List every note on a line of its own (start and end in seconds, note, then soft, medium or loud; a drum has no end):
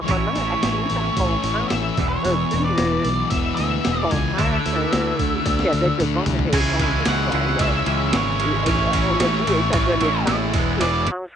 0.00 0.35 E3 medium
0.00 0.10 E4 medium
0.06 0.27 A1 medium
0.06 1.43 A2 medium
0.06 1.99 E3 medium
0.06 1.96 A3 medium
0.06 1.68 C#5 medium
0.06 kick medium
0.06 open hi-hat medium
0.10 1.97 C#4 loud
0.10 2.00 E4 loud
0.35 0.54 A1 medium
0.35 0.63 E3 medium
0.35 snare soft
0.35 open hi-hat soft
0.63 0.82 A1 medium
0.63 1.44 E3 medium
0.63 snare loud
0.63 open hi-hat medium
0.90 1.09 A1 medium
0.90 1.70 A3 medium
0.90 open hi-hat soft
1.03 snare soft
1.17 1.35 A1 medium
1.17 1.98 C#4 medium
1.17 kick medium
1.17 open hi-hat medium
1.44 1.62 A1 medium
1.44 2.79 E3 medium
1.44 open hi-hat medium
1.68 1.89 A1 medium
1.68 1.98 A3 medium
1.68 2.08 E5 medium
1.68 snare medium
1.68 open hi-hat medium
1.97 2.16 E1 medium
1.97 2.24 E2 medium
1.97 4.11 B2 medium
1.97 4.37 E3 medium
1.97 4.12 G#3 medium
1.97 4.12 B3 medium
1.97 4.40 E4 medium
1.97 kick medium
1.97 open hi-hat soft
2.09 2.64 C#5 medium
2.25 2.43 E1 medium
2.25 3.59 E2 medium
2.25 open hi-hat medium
2.51 2.71 E1 medium
2.51 3.86 B2 medium
2.51 open hi-hat medium
2.64 3.30 D5 medium
2.78 2.97 E1 medium
2.78 3.59 E3 medium
2.78 snare loud
2.78 open hi-hat medium
3.05 3.23 B1 medium
3.05 3.85 G#3 medium
3.05 open hi-hat soft
3.30 3.50 E1 medium
3.30 4.39 B3 medium
3.30 3.54 E5 medium
3.30 kick medium
3.30 open hi-hat medium
3.56 3.77 D2 medium
3.56 4.01 E5 medium
3.56 open hi-hat soft
3.60 4.13 E3 medium
3.85 4.05 E1 medium
3.85 4.40 G#3 medium
3.85 snare medium
3.85 open hi-hat medium
4.01 4.13 D5 medium
4.11 4.31 C#2 medium
4.11 4.39 E3 medium
4.11 4.40 G#5 medium
4.11 kick medium
4.11 open hi-hat medium
4.38 4.57 D2 medium
4.38 4.91 D3 medium
4.38 6.51 A3 medium
4.38 6.52 D4 loud
4.38 6.52 E4 loud
4.38 5.96 E5 medium
4.38 kick loud
4.38 open hi-hat medium
4.66 4.84 D2 medium
4.66 5.18 A3 medium
4.66 open hi-hat medium
4.92 5.11 D2 medium
4.92 5.72 D3 medium
4.92 snare loud
4.92 open hi-hat medium
5.19 5.37 D2 medium
5.19 5.99 A3 medium
5.19 kick medium
5.19 open hi-hat medium
5.46 5.64 D2 medium
5.46 6.53 D4 medium
5.46 kick medium
5.46 snare medium
5.46 open hi-hat medium
5.59 snare medium
5.73 5.91 D2 medium
5.73 6.26 D3 medium
5.73 open hi-hat soft
5.86 high tom medium
6.00 6.19 D2 medium
6.00 6.53 A3 medium
6.00 open hi-hat medium
6.00 mid tom medium
6.26 6.45 C2 medium
6.26 6.52 D3 medium
6.26 floor tom medium
6.26 open hi-hat medium
6.39 floor tom medium
6.52 7.04 C#2 medium
6.52 6.78 C#3 medium
6.52 6.79 E3 loud
6.52 6.79 G#3 medium
6.52 6.80 C#4 medium
6.52 6.81 E4 loud
6.52 7.08 G#5 loud
6.52 kick loud
6.52 crash loud
6.52 ride medium
6.79 7.05 C#3 medium
6.79 7.06 E3 medium
6.79 7.06 G#3 medium
6.79 7.08 C#4 medium
6.79 7.08 E4 medium
6.79 kick medium
6.79 ride medium
7.05 7.32 C#2 medium
7.05 7.31 C#3 medium
7.05 7.32 E3 medium
7.05 7.32 G#3 medium
7.05 7.32 C#4 medium
7.05 7.34 E4 medium
7.05 7.58 F#5 medium
7.05 snare loud
7.05 ride medium
7.32 7.59 C#2 medium
7.32 7.58 C#3 medium
7.32 7.60 E3 medium
7.32 7.60 G#3 medium
7.32 7.60 C#4 loud
7.32 7.61 E4 medium
7.32 ride medium
7.46 snare soft
7.59 7.85 C#2 medium
7.59 7.85 C#3 medium
7.59 7.87 E3 medium
7.59 7.86 G#3 medium
7.59 7.87 C#4 medium
7.59 7.88 E4 medium
7.59 8.16 E5 loud
7.59 kick loud
7.59 ride medium
7.86 8.12 C#2 medium
7.86 8.11 C#3 medium
7.86 8.13 E3 medium
7.86 8.12 G#3 medium
7.86 8.13 C#4 medium
7.86 8.14 E4 loud
7.86 ride medium
8.12 8.64 G#1 medium
8.12 8.38 C#3 loud
8.12 8.40 E3 medium
8.12 8.40 G#3 medium
8.12 8.40 C#4 loud
8.12 8.42 E4 loud
8.12 8.65 C#5 medium
8.12 snare loud
8.12 ride medium
8.40 8.65 C#3 medium
8.40 8.67 E3 medium
8.40 8.66 G#3 medium
8.40 8.66 C#4 medium
8.40 8.68 E4 medium
8.40 ride medium
8.66 9.17 A1 medium
8.66 8.92 A2 medium
8.66 8.94 E3 loud
8.66 8.93 A3 medium
8.66 8.94 C#4 loud
8.66 8.95 E4 loud
8.66 10.23 C#5 medium
8.66 kick medium
8.66 ride medium
8.93 9.19 A2 medium
8.93 9.20 E3 medium
8.93 9.20 A3 medium
8.93 9.21 C#4 medium
8.93 9.22 E4 medium
8.93 kick medium
8.93 ride medium
9.20 9.46 A1 loud
9.20 9.46 A2 medium
9.20 9.48 E3 medium
9.20 9.47 A3 medium
9.20 9.48 C#4 medium
9.20 9.49 E4 medium
9.20 snare loud
9.20 ride medium
9.47 9.73 A1 medium
9.47 9.73 A2 medium
9.47 9.75 E3 medium
9.47 9.74 A3 medium
9.47 9.75 C#4 medium
9.47 9.76 E4 medium
9.47 ride medium
9.60 snare soft
9.73 9.99 A1 medium
9.73 10.00 A2 medium
9.73 10.02 E3 medium
9.73 10.01 A3 loud
9.73 10.02 C#4 medium
9.73 10.03 E4 medium
9.73 kick loud
9.73 ride medium
10.01 10.26 A1 medium
10.01 10.26 A2 medium
10.01 10.28 E3 medium
10.01 10.27 A3 medium
10.01 10.28 C#4 loud
10.01 10.29 E4 loud
10.01 ride medium
10.27 10.53 A1 medium
10.27 10.52 A2 medium
10.27 10.56 E3 medium
10.27 10.53 A3 loud
10.27 10.53 C#4 loud
10.27 10.56 E4 loud
10.27 snare loud
10.27 ride medium
10.54 10.79 E1 medium
10.54 10.80 E2 medium
10.54 10.81 B2 medium
10.54 10.82 E3 medium
10.54 10.82 G#3 medium
10.54 10.82 B3 loud
10.54 10.83 E4 medium
10.54 kick loud
10.54 ride medium
10.81 11.12 E1 loud
10.81 11.06 E2 loud
10.81 11.07 B2 loud
10.81 11.08 E3 medium
10.81 11.08 G#3 loud
10.81 11.09 B3 loud
10.81 11.09 E4 loud
10.81 11.12 D5 medium
10.81 ride medium
11.07 11.12 E2 medium
11.07 11.12 B2 medium
11.07 11.12 E3 medium
11.07 11.12 G#3 medium
11.07 11.12 B3 medium
11.07 11.12 E4 loud
11.07 kick medium
11.07 ride medium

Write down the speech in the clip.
roman, elle finit par comprendre un peu euh, son père euh, qui avait de bonnes raisons de ça. Elle, on a beau être adolescente, je pense